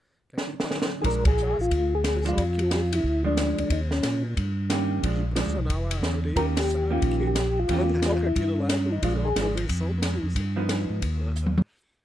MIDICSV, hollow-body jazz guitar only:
0, 0, Header, 1, 2, 480
1, 0, Start_track
1, 0, Tempo, 332594
1, 1497, Time_signature, 4, 2, 24, 8
1, 16774, End_track
2, 0, Start_track
2, 0, Title_t, "Hollow-body jazz guitar"
2, 0, Program_c, 0, 26
2, 1494, Note_on_c, 0, 53, 50
2, 1510, Note_on_c, 0, 56, 57
2, 1520, Note_on_c, 0, 62, 59
2, 1771, Note_off_c, 0, 53, 0
2, 1779, Note_off_c, 0, 56, 0
2, 1784, Note_off_c, 0, 62, 0
2, 3249, Note_on_c, 0, 53, 57
2, 3255, Note_on_c, 0, 56, 61
2, 3263, Note_on_c, 0, 62, 64
2, 3404, Note_off_c, 0, 53, 0
2, 3407, Note_off_c, 0, 56, 0
2, 3411, Note_off_c, 0, 62, 0
2, 4682, Note_on_c, 0, 53, 54
2, 4685, Note_on_c, 0, 56, 62
2, 4694, Note_on_c, 0, 62, 64
2, 5304, Note_off_c, 0, 53, 0
2, 5305, Note_off_c, 0, 56, 0
2, 5310, Note_off_c, 0, 62, 0
2, 6787, Note_on_c, 0, 51, 56
2, 6791, Note_on_c, 0, 58, 56
2, 6795, Note_on_c, 0, 61, 62
2, 6801, Note_on_c, 0, 67, 64
2, 7261, Note_off_c, 0, 51, 0
2, 7266, Note_off_c, 0, 58, 0
2, 7267, Note_off_c, 0, 61, 0
2, 7267, Note_on_c, 0, 53, 50
2, 7271, Note_off_c, 0, 67, 0
2, 7277, Note_on_c, 0, 56, 53
2, 7285, Note_on_c, 0, 62, 52
2, 7539, Note_off_c, 0, 53, 0
2, 7544, Note_off_c, 0, 56, 0
2, 7548, Note_off_c, 0, 62, 0
2, 7732, Note_on_c, 0, 53, 58
2, 7743, Note_on_c, 0, 56, 56
2, 7752, Note_on_c, 0, 62, 64
2, 8011, Note_off_c, 0, 53, 0
2, 8016, Note_off_c, 0, 56, 0
2, 8021, Note_off_c, 0, 62, 0
2, 9178, Note_on_c, 0, 51, 50
2, 9183, Note_on_c, 0, 58, 51
2, 9183, Note_on_c, 0, 61, 56
2, 9192, Note_on_c, 0, 67, 62
2, 9454, Note_off_c, 0, 51, 0
2, 9456, Note_off_c, 0, 58, 0
2, 9456, Note_off_c, 0, 61, 0
2, 9460, Note_off_c, 0, 67, 0
2, 9963, Note_on_c, 0, 51, 58
2, 9967, Note_on_c, 0, 58, 63
2, 9980, Note_on_c, 0, 61, 59
2, 9980, Note_on_c, 0, 67, 60
2, 10583, Note_off_c, 0, 51, 0
2, 10585, Note_off_c, 0, 58, 0
2, 10591, Note_off_c, 0, 61, 0
2, 10592, Note_off_c, 0, 67, 0
2, 11116, Note_on_c, 0, 52, 50
2, 11119, Note_on_c, 0, 58, 49
2, 11129, Note_on_c, 0, 61, 60
2, 11130, Note_on_c, 0, 67, 58
2, 11382, Note_off_c, 0, 52, 0
2, 11383, Note_off_c, 0, 58, 0
2, 11389, Note_off_c, 0, 61, 0
2, 11389, Note_off_c, 0, 67, 0
2, 13034, Note_on_c, 0, 53, 51
2, 13046, Note_on_c, 0, 56, 51
2, 13051, Note_on_c, 0, 62, 58
2, 13301, Note_off_c, 0, 53, 0
2, 13306, Note_off_c, 0, 56, 0
2, 13309, Note_off_c, 0, 62, 0
2, 13506, Note_on_c, 0, 53, 47
2, 13514, Note_on_c, 0, 56, 52
2, 13524, Note_on_c, 0, 62, 51
2, 13777, Note_off_c, 0, 53, 0
2, 13781, Note_off_c, 0, 56, 0
2, 13785, Note_off_c, 0, 62, 0
2, 15243, Note_on_c, 0, 53, 59
2, 15251, Note_on_c, 0, 59, 65
2, 15258, Note_on_c, 0, 63, 63
2, 15862, Note_off_c, 0, 53, 0
2, 15867, Note_off_c, 0, 59, 0
2, 15870, Note_off_c, 0, 63, 0
2, 16774, End_track
0, 0, End_of_file